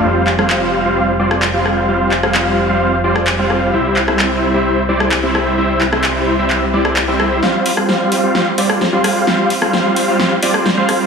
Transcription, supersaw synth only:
\new Staff \with { instrumentName = "Supersaw synth" } { \time 4/4 \key c \mixolydian \tempo 4 = 130 <g c' f' c'' f''>8 r16 <g c' f' c'' f''>4 <g c' f' c'' f''>8 r16 <g c' f' c'' d''>8 r16 <g c' f' c'' f''>8. | <g c' f' c'' f''>8 r16 <g c' f' c'' f''>4 <g c' f' c'' f''>8 r16 <g c' f' c'' d''>8 r16 <g c' f' c'' f''>8. | <g c' e' c'' e''>8 r16 <g c' e' c'' e''>4 <g c' e' c'' e''>8 r16 <g c' e' c'' d''>8 r16 <g c' e' c'' e''>8. | <g c' e' c'' e''>8 r16 <g c' e' c'' e''>4 <g c' e' c'' e''>8 r16 <g c' e' c'' d''>8 r16 <g c' e' c'' e''>8. |
<g c' f' c'' f''>8 r16 <g c' f' c'' f''>4 <g c' f' c'' f''>8 r16 <g c' f' c'' d''>8 r16 <g c' f' c'' f''>8. | <g c' f' c'' f''>8 r16 <g c' f' c'' f''>4 <g c' f' c'' f''>8 r16 <g c' f' c'' d''>8 r16 <g c' f' c'' f''>8. | }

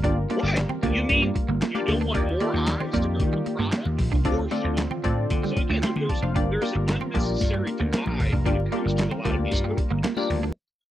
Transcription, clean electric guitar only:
\new Staff \with { instrumentName = "Clean electric guitar" } { \time 4/4 \key g \minor \tempo 4 = 114 d'16 r16 bes16 r8 c'16 bes16 r8 g16 r16 bes16 bes16 r8 d'16 | d'16 r16 bes16 r8 c'16 bes16 r8 g16 r16 bes16 bes16 r8 d'16 | d'16 r16 a16 r8 c'16 a16 r8 g16 r16 a16 a16 r8 d'16 | d'16 r16 bes16 r8 c'16 bes16 r8 g16 r16 bes16 bes16 r8 d'16 |
d'16 r16 bes16 r8 c'16 bes16 r8 g16 r16 bes16 bes16 r8 d'16 | }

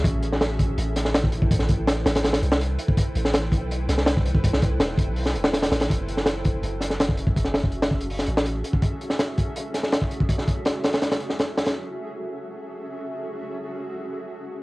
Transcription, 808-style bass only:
\new Staff \with { instrumentName = "808-style bass" } { \clef bass \time 4/4 \key fis \minor \tempo 4 = 164 a,,2 a,,2 | a,,4. a,,4 c,4 r8 | r8 a,,4~ a,,16 b,,8. c,4.~ | c,4 e,,8. b,,8. e,,4 a,,8 |
fis,,2 fis,,2 | fis,,4. fis,,4 a,,4 r8 | r1 | r1 |
r1 | r1 | }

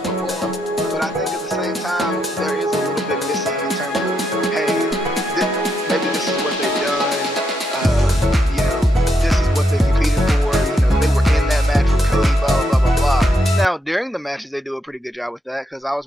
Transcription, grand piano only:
\new Staff \with { instrumentName = "Grand piano" } { \time 4/4 \key fis \dorian \tempo 4 = 123 <fis e' fis' a' cis''>16 r8 <fis e' fis' a' cis''>16 r8 <e e' fis' a' dis''>16 r8 <e e' gis' b' fis''>16 r8 <fis e' gis' b' dis''>16 r8. | <fis e' fis' a' cis''>16 r8 <fis e' fis' a' cis''>16 r8 <cis e' fis' a' dis''>16 r8 <cis' gis' b' cis'' gis''>16 r8 <cis' gis' b' cis'' e''>16 r8. | <fis e' fis' a' cis''>16 r8 <fis e' fis' a' cis''>16 r8 <e e' fis' a' dis''>16 r8 <e e' gis' b' fis''>16 r8 <fis e' gis' b' dis''>16 r8. | <fis e' fis' a' cis''>16 r8 <fis e' fis' a' cis''>16 r8 <cis e' fis' a' dis''>16 r8 <cis' gis' b' cis'' gis''>16 r8 <cis' gis' b' cis'' e''>16 r8. |
<fis e' fis' a' cis''>16 r8 <fis e' fis' a' cis''>16 r8 <e e' fis' a' dis''>16 r8 <e e' gis' b' fis''>16 r8 <fis e' gis' b' dis''>16 r8. | <fis e' fis' a' cis''>16 r8 <fis e' fis' a' cis''>16 r8 <cis e' fis' a' dis''>16 r8 <cis' gis' b' cis'' gis''>16 r8 <cis' gis' b' cis'' e''>16 r8. | <fis e' fis' a' cis''>16 r8 <fis e' fis' a' cis''>16 r8 <e e' fis' a' dis''>16 r8 <e e' gis' b' fis''>16 r8 <fis e' gis' b' dis''>16 r8. | }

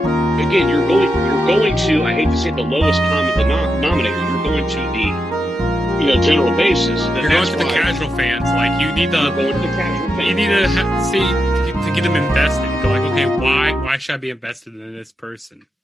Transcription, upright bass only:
\new Staff \with { instrumentName = "Upright bass" } { \clef bass \time 5/4 \key bes \dorian \tempo 4 = 108 ees,4 bes,,4 ees,4 bes,,4 ees,4 | f,4 c,4 f,4 c,4 f,4 | bes,,4 f,4 bes,,4 f,4 bes,,4 | bes,,4 f,4 bes,,4 f,4 bes,,4 |
c,4 g,4 c,4 g,4 c,4 | }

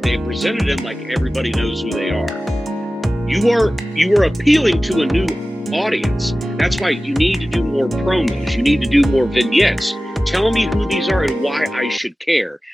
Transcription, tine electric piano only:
\new Staff \with { instrumentName = "Tine electric piano" } { \time 4/4 \key bes \dorian \tempo 4 = 80 << { r2 r8 ees''16 f''16 aes''8 bes''8 | r1 | r1 | r1 | } \\ { <aes des' ees' f' bes'>4. r8 <aes des' ees' f' bes'>8 <aes des' ees' f' des''>4 r8 | <aes bes des' f' bes'>4. r8 <aes bes des' f' aes'>8 <aes bes des' f' bes'>4 r8 | <aes bes des' f' g'>4. r8 <aes bes des' f' bes'>8 <aes bes des' f' des''>4 r8 | <aes c' ees' g' bes'>4. r8 <aes c' ees' g' bes'>8 <aes c' ees' g' c''>4 r8 | } >> }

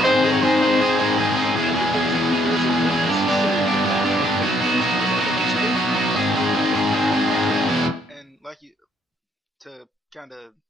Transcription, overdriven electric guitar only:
\new Staff \with { instrumentName = "Overdriven electric guitar" } { \time 4/4 \key e \major \tempo 4 = 156 <gis, dis gis bis dis' gis'>8 <gis bis dis' gis'>8 <gis, dis gis bis dis' gis'>8 <gis bis dis' gis'>8 <gis bis dis' gis'>8 <gis, dis gis bis dis' gis'>8 <gis bis dis' gis'>8 <gis bis dis' gis'>8 | <e, b, e gis b gis'>8 <e, b, e gis b gis'>8 <e, b, e gis b gis'>8 <e, b, e gis b gis'>8 <e, b, e gis b gis'>8 <e, b, e gis b gis'>8 <e, b, e gis b gis'>8 <e, b, e gis b gis'>8 | <g, d g b d' g'>8 <g, d g b d' g'>8 <g, d g b d' g'>8 <g, d g b d' g'>8 <g, d g b d' g'>8 <g, d g b d' g'>8 <g, d g b d' g'>8 <fis b dis' fis'>8 | <fis b dis' fis'>8 <fis b dis' fis'>8 <fis b dis' fis'>8 <fis b dis' fis'>8 <fis b dis' fis'>8 <fis b dis' fis'>8 <fis b dis' fis'>8 <fis b dis' fis'>8 |
<gis, dis gis bis dis' gis'>8 <gis, dis gis bis dis' gis'>8 <gis, dis gis bis dis' gis'>8 <gis, dis gis bis dis' gis'>8 <gis, dis gis bis dis' gis'>8 <gis, dis gis bis dis' gis'>8 <gis, dis gis bis dis' gis'>8 <gis, dis gis bis dis' gis'>8 | <e, b, e gis b e'>8 r2. r8 | }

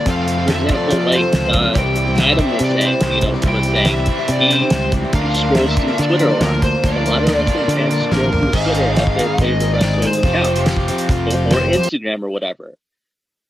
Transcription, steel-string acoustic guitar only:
\new Staff \with { instrumentName = "Steel-string acoustic guitar" } { \time 4/4 \key c \mixolydian \tempo 4 = 142 <f c' f' a'>8 <f c' f' a'>16 <c' f' a'>16 <f c' f' a'>16 <c' f' a'>8 <c' f' a'>8 <c' f' a'>16 <f c' f' a'>16 <c' f' a'>16 <f c' f' a'>8 <f c' f' a'>16 <c' f' a'>16 | <c g c' e' g'>8 <g c' e' g'>16 <c' e' g'>16 <c g c' e' g'>16 <c' e' g'>8 <c' e' g'>8 <c' e' g'>16 <g c' e' g'>16 <c' e' g'>16 <c g c' e' g'>8 <g c' e' g'>16 <c' e' g'>16 | <c g c' e' g'>8 <g c' e' g'>16 <c' e' g'>16 <c g c' e' g'>16 <c' e' g'>8 <c' e' g'>8 <c' e' g'>16 <g c' e' g'>16 <c' e' g'>16 <c g c' e' g'>8 <g c' e' g'>16 <c' e' g'>16 | <d f bes d' bes'>8 <f bes d' bes'>16 <bes d' bes'>16 <d f bes d' bes'>16 <bes d' bes'>8 <bes d' bes'>8 <bes d' bes'>16 <f bes d' bes'>16 <bes d' bes'>16 <d f bes d' bes'>8 <f bes d' bes'>16 <bes d' bes'>16 |
<d f bes d' bes'>8 <f bes d' bes'>16 <bes d' bes'>16 <d f bes d' bes'>16 <bes d' bes'>8 <bes d' bes'>8 <bes d' bes'>16 <f bes d' bes'>16 <bes d' bes'>16 <d f bes d' bes'>8 <f bes d' bes'>8 | <aes, ees aes c' ees' aes'>8. <aes c' ees' aes'>16 <aes, ees aes c' ees' aes'>8 <aes c' ees' aes'>8 <aes c' ees' aes'>8 <aes c' ees' aes'>8 <aes, ees aes c' ees' aes'>16 <aes c' ees' aes'>16 <aes c' ees' aes'>16 <aes c' ees' aes'>16 | <f c' f' g'>8. <c' f' g'>16 <f c' f' g'>16 <c' f' g'>16 <f c' f' g'>8 <f c' f' g'>8 <f c' f' g'>8 <f c' f' g'>16 <c' f' g'>16 <f c' f' g'>16 g'16 | }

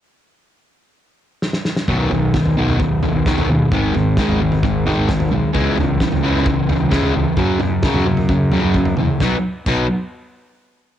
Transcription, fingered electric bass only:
\new Staff \with { instrumentName = "Fingered electric bass" } { \clef bass \time 4/4 \key b \major \tempo 4 = 131 r1 | b,,8 b,,8 r16 b,,4. b,,8. dis,16 r16 | gis,,8 gis,,8 r16 gis,,4. gis,,8. b,,16 r16 | cis,8 cis,8 r16 cis,4. cis,8. cis,16 r16 |
fis,8 fis,8 r16 fis,4. fis,8. e,16 r16 | b,,16 r8. b,,8 r2 r8 | }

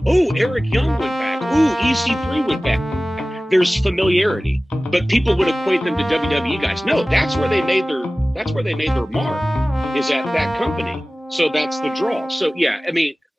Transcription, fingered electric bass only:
\new Staff \with { instrumentName = "Fingered electric bass" } { \clef bass \time 4/4 \key c \dorian \tempo 4 = 108 c,16 r16 c16 g,16 a,16 c,8 r4 g,16 r16 f,8. | f,16 r16 f16 c,16 d16 f,8 r4 c,16 r16 g,8. | c,16 r16 c16 g,16 a,16 c,8 r4 g,16 r16 f,8. | f,16 r16 f16 c,16 d16 f,8 r4 c,16 r16 a,8. |
c,16 r16 c16 g,16 a,16 c,8 r4 g,16 r16 f,8. | r1 | }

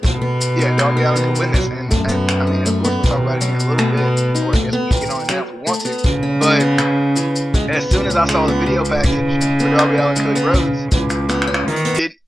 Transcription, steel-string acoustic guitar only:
\new Staff \with { instrumentName = "Steel-string acoustic guitar" } { \time 4/4 \key b \mixolydian \tempo 4 = 80 a16 b8 dis'16 a16 b16 dis8 fis16 r16 a16 b8 dis'16 a16 b16 | dis8 fis16 r16 a16 b8 dis'16 a16 b16 dis8 fis16 r16 a16 b16 | r16 cis'16 gis16 b16 cis8 e16 r16 gis16 b8 cis'16 gis16 b16 cis8 | e16 r16 gis16 b8 cis'16 gis16 b16 cis16 r16 e16 r16 b16 cis'16 r16 b16 | }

